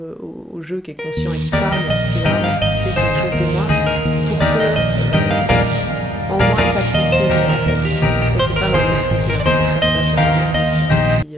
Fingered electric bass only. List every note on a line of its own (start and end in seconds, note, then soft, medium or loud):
1.17 1.46 D#2 medium
1.53 1.67 D#2 medium
1.89 2.18 A#1 medium
2.25 2.54 G2 medium
2.62 2.90 G#1 medium
2.98 3.12 G#1 medium
3.34 3.62 D#2 medium
3.69 3.98 D2 medium
4.05 4.34 D#2 medium
4.41 4.55 D#2 medium
4.77 5.06 A#1 medium
5.13 5.42 G2 medium
5.50 5.63 A#1 medium
6.40 6.53 A#1 medium
6.57 6.71 A#1 medium
6.94 7.51 D#2 medium
7.66 7.95 D#2 medium
8.02 8.39 A#1 medium
8.39 8.96 G#1 medium
9.11 9.39 G#1 loud
9.47 9.75 D#2 medium
9.83 10.40 D#2 medium
10.54 10.83 D#2 loud
10.91 11.19 A#1 medium